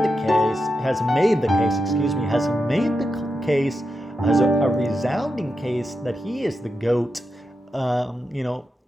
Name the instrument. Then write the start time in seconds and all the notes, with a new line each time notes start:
grand piano
Already playing: D3 A3 A4 F#5 G5
0.28 F#4 A5
1.08 F#5
1.47 G2 G5
1.88 D3
2.32 D4
2.77 A#3
4.19 G2
4.24 D3 A#3
4.29 D4 G5
4.37 G4
4.41 D5